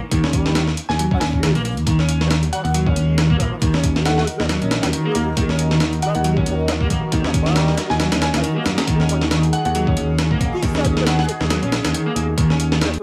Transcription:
0.11 D#2 D#3, kick, closed hi-hat
0.24 C#4, snare
0.33 kick, closed hi-hat
0.46 D#3, snare
0.55 D#3, snare, closed hi-hat
0.68 snare
0.77 closed hi-hat
0.89 D#2 G#5, snare
0.99 F#3, closed hi-hat
1.11 C#4, kick
1.20 D#2 G#5, snare, closed hi-hat
1.33 kick
1.43 D#3, snare, closed hi-hat
1.55 A#1 A#3, closed hi-hat
1.65 A#3, closed hi-hat
1.77 D#2, closed hi-hat
1.86 D#2 D#3 D#4 F#4 A#4, kick, closed hi-hat
1.99 C#4, snare
2.09 closed hi-hat
2.21 D#3, snare
2.31 D#3, snare, closed hi-hat
2.43 closed hi-hat
2.53 F#5, closed hi-hat
2.64 D#2 F#5, closed hi-hat
2.74 F#3, closed hi-hat
2.87 C#4, kick
2.96 D#2, closed hi-hat
3.18 D#3, snare, closed hi-hat
3.30 A#3, kick
3.40 A#1 A#3, kick, closed hi-hat
3.62 D#2 D#3, kick, closed hi-hat
3.74 C#4, snare
3.84 kick, closed hi-hat
3.96 D#3, snare
4.06 D#3 F#5, snare, closed hi-hat
4.18 F#5, snare
4.27 closed hi-hat
4.40 D#2, snare
4.49 F#3, snare, closed hi-hat
4.62 A#1 C#4, closed hi-hat
4.71 snare, closed hi-hat
4.83 D#2, snare, closed hi-hat
4.93 D#3, closed hi-hat
5.05 A#3
5.15 D#2 A#3, closed hi-hat
5.37 D#2 D#3, kick, closed hi-hat
5.49 C#4, snare
5.59 closed hi-hat
5.71 D#3, snare
5.80 D#3, snare, closed hi-hat
5.93 closed hi-hat
6.02 F#5, closed hi-hat
6.15 D#2 F#5, closed hi-hat
6.24 F#3, closed hi-hat
6.37 C#4, kick
6.46 D#2, closed hi-hat
6.68 D#3, snare, closed hi-hat
6.81 A#3, kick
6.90 A#1 A#3, kick, closed hi-hat
7.12 D#2 D#3, kick, closed hi-hat
7.24 C#4, snare
7.34 kick, closed hi-hat
7.46 D#3, snare
7.56 D#3, snare, closed hi-hat
7.68 snare
7.78 snare, closed hi-hat
7.90 D#2 G#5, snare
8.00 F#3, snare, closed hi-hat
8.12 D#2 C#4, snare, closed hi-hat
8.22 G#5, snare, closed hi-hat
8.34 D#2, snare, closed hi-hat
8.44 D#3, closed hi-hat
8.56 A#3
8.66 F#2 A#3, snare, closed hi-hat
8.78 snare, closed hi-hat
8.87 D#2 D#3 G#4, kick, closed hi-hat
9.00 C#4, snare
9.09 closed hi-hat
9.21 D#3, snare
9.31 D#3, snare, closed hi-hat
9.43 closed hi-hat
9.53 F#5, closed hi-hat
9.65 D#2 F#5, closed hi-hat
9.75 F#3, closed hi-hat
9.87 C#4, kick
9.97 D#2, closed hi-hat
10.19 D#3, snare, closed hi-hat
10.31 A#3, kick
10.41 A#1 A#3, kick, closed hi-hat
10.63 D#2 D#3, kick, closed hi-hat
10.75 C#4, snare
10.85 kick, closed hi-hat
10.97 D#3, snare
11.06 D#3 F#5, snare, closed hi-hat
11.19 F#5, snare
11.29 closed hi-hat
11.41 D#2, snare
11.50 F#3, snare, closed hi-hat
11.62 A#1 C#4, closed hi-hat
11.72 snare, closed hi-hat
11.84 D#2, snare, closed hi-hat
11.94 D#3, closed hi-hat
12.06 A#3
12.16 D#2 A#3, closed hi-hat
12.38 D#2 D#3, kick, closed hi-hat
12.50 C#4, snare
12.60 closed hi-hat
12.72 D#3, snare
12.81 D#3, snare, closed hi-hat
12.94 closed hi-hat

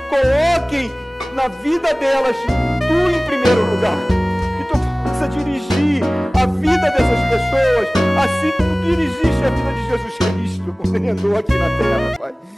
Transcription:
Already playing: B1 C#5
0.23 B1 B4, kick, closed hi-hat
0.56 kick, closed hi-hat
0.87 closed hi-hat
1.20 cross-stick, closed hi-hat
1.52 closed hi-hat
1.84 A#4, closed hi-hat
2.16 closed hi-hat
2.48 B1 F#3 A#3 C#4 D#4 F5, kick, closed hi-hat
2.81 D#5, closed hi-hat
3.13 D#5, snare, closed hi-hat
3.29 C#5
3.44 F#2 A#2 F#3 C#4 D#4 B4, snare, closed hi-hat
3.78 closed hi-hat
4.09 F#2 A#4, kick, snare, closed hi-hat
4.42 kick, snare, closed hi-hat
4.74 B1 F#4, kick, closed hi-hat
5.05 F#3 A#3 C#4 F#4, closed hi-hat
5.38 closed hi-hat
5.70 F#2, snare, closed hi-hat
6.01 F#3 A#3 C#4 D#4, snare, closed hi-hat
6.34 F#2, kick, closed hi-hat
6.66 F#5, kick, closed hi-hat
6.98 B1 F#3 A#3 C#4 D#4 F5, kick, closed hi-hat
7.31 closed hi-hat
7.63 D#5, closed hi-hat
7.95 F#2 F#3 A#3 C#4 D#4 C#5, snare, closed hi-hat
8.27 closed hi-hat
8.59 F#2 B4, kick, closed hi-hat
8.92 kick, closed hi-hat
9.23 B1 F#3 A#3 C#4 D#4 A#4, kick, closed hi-hat
9.56 kick, closed hi-hat
9.88 closed hi-hat
10.20 F#2, snare, closed hi-hat
10.53 closed hi-hat
10.84 F#2, closed hi-hat
11.17 snare, closed hi-hat
11.49 B1 C#5, kick, closed hi-hat
11.80 G#3 A#3 C#4 F4 C#5, closed hi-hat
11.99 D#5

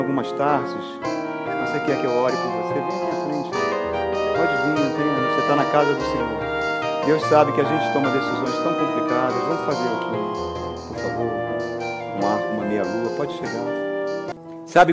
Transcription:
Already playing: F3 G#3 C4 F4 A#4
0.17 G#3 C4 F4 G#4
1.03 D#3 C5 G5, tambourine
1.25 A#4
1.46 A#3 D#4 G4 F5
1.67 tambourine
1.87 A#3 D#4 G4 D#5 G5, tambourine
2.08 tambourine
2.27 F3 D5 G#5 A#5, tambourine
2.50 C5
2.70 G#3 G#4 C5
2.90 tambourine
3.11 G#3 G#4 C5, tambourine
3.32 tambourine
3.52 G3 D5 A#5, tambourine
3.72 C5
3.93 A#3 G4 A#4 G5 A#5
4.13 D#5, tambourine
4.35 A#3 G4 A#4 F5, tambourine
4.56 tambourine
4.75 D#3 D#5 A#5, tambourine
4.96 D5
5.17 A#3 G4 A#4
5.38 tambourine
5.58 A#3 G4 A#4, tambourine
5.79 A#4, tambourine
6.00 C5, tambourine
6.20 A#4
6.41 A#3 G4 A#4 F5
6.61 tambourine
6.81 A#3 G4 A#4 D#5 A#5, tambourine
7.02 C5, tambourine
7.22 A#2 D5 D6, tambourine
7.43 C5
7.62 A#3 D4 A#4 G5
7.85 tambourine
8.04 A#3 D4 A#4 F5 D6, tambourine
8.26 tambourine
8.45 D#3 D#5 D#6, tambourine
8.87 D#4 A#4
9.08 D5, tambourine
9.28 G3 D#4 A#4 C5, tambourine
9.51 A#4, tambourine
9.71 F3 A#4 C6, tambourine
10.13 G#3 C4 G#4 C6
10.35 tambourine
10.55 G#3 C4 G#4, tambourine
10.76 tambourine
10.93 A#2 A#3 D4 F4 A#4
10.97 A#2 G4, tambourine
11.18 D#5
11.22 D5
11.39 F4
11.60 tambourine
11.79 A#4 G5, tambourine
12.00 F5
12.17 F3 C4 F4 G#4 D5
12.22 G#4, tambourine
12.42 G4
12.59 C4 F4 G#4 C5
12.84 A#4, tambourine
13.05 G#4, tambourine
13.26 C5
13.42 G3 A#3 D4 G4 A#4, tambourine
13.47 A#4
13.65 D5
13.87 A#4
14.07 tambourine
14.27 F3 F5, tambourine

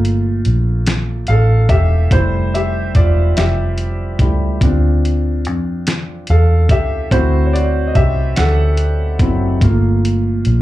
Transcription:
Already playing: G1 A3 A#3 F4
0.05 closed hi-hat
0.45 A#1, closed hi-hat
0.87 snare, closed hi-hat
1.27 A1 A4 F5, closed hi-hat
1.69 E1 G4 E5, kick, closed hi-hat
2.11 F1 G3 A3 E4 C5, kick, closed hi-hat
2.54 G4 E5, closed hi-hat
2.95 E1 F4 D5, kick, closed hi-hat
3.37 F1 G4 E5, snare, closed hi-hat
3.78 closed hi-hat
4.19 C#2 G3 A3 E4, kick, closed hi-hat
4.61 D2 C4 D4 F4, kick, closed hi-hat
5.05 closed hi-hat
5.45 F2, closed hi-hat
5.87 snare, closed hi-hat
6.27 E2 A4 F5, closed hi-hat
6.69 C#2 G4 E5, kick, closed hi-hat
7.11 D2 A3 C4 E4 F#4 C5, kick, closed hi-hat
7.46 C#5
7.53 F#4 D5, closed hi-hat
7.87 D#5
7.95 C2 G4 E5, kick, closed hi-hat
8.36 D2 A4 F#5, snare, closed hi-hat
8.77 closed hi-hat
9.19 F#1 F#3 C4 E4, kick, closed hi-hat
9.61 G1 A3 A#3 F4, kick, closed hi-hat
10.05 closed hi-hat
10.45 A#1, closed hi-hat

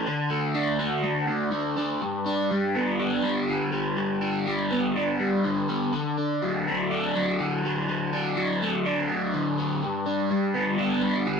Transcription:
0.06 D3
0.30 A3
0.54 D4
0.79 F#4
1.03 A3
1.28 D4
1.52 A3
1.77 D4
2.01 G2
2.26 D4
2.51 G3
2.75 B3
2.99 D4
3.23 G3
3.49 D3
3.72 G3
3.97 G2
4.22 D4
4.47 G3
4.71 B3
4.95 D4
5.19 G3
5.44 D3
5.69 G3
5.93 D3
6.18 D4
6.42 F#3
6.68 A3
6.91 D4
7.15 F#3
7.40 D3
7.65 F#3
7.89 D3
8.13 D4
8.37 F#3
8.62 A3
8.86 D4
9.09 F#3
9.34 D3
9.58 F#3
9.82 G2
10.06 D4
10.31 G3
10.54 B3
10.78 D4
11.02 G3
11.27 D3

